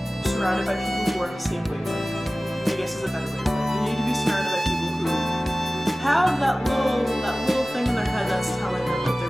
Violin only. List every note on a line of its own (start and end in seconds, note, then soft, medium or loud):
0.00 0.67 E5 medium
0.66 1.46 F#5 loud
1.87 2.27 E5 medium
2.26 3.08 C5 loud
3.07 3.40 E5 medium
3.39 3.46 C6 medium
3.45 3.88 B5 loud
3.86 5.05 A5 loud
5.06 5.43 A5 loud
5.46 6.22 A5 loud
6.26 6.44 E5 medium
6.67 7.04 D5 loud
7.08 7.90 E5 loud
7.88 8.67 F#5 medium
8.68 9.29 B4 loud